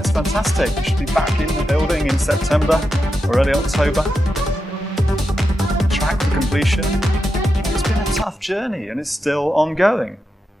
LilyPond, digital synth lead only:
\new Staff \with { instrumentName = "Digital synth lead" } { \time 4/4 \key c \minor \tempo 4 = 146 r8 f'16 r16 g'8 r16 g'8 r16 f'4~ f'16 r16 | g'8 r4 f'8 r16 d'8 r16 d'8 r8 | r8 f'16 r16 g'8 r16 c''8 r16 d''8 r4 | g'8 r4 f'8 r16 d'8 r16 d'8 r8 |
r8 f'16 r16 g'8 r16 g'8 r16 f'4~ f'16 r16 | }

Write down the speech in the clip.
It's fantastic. We should be back in the building in September or early October, on track for completion. But it's been a tough journey and it's still ongoing.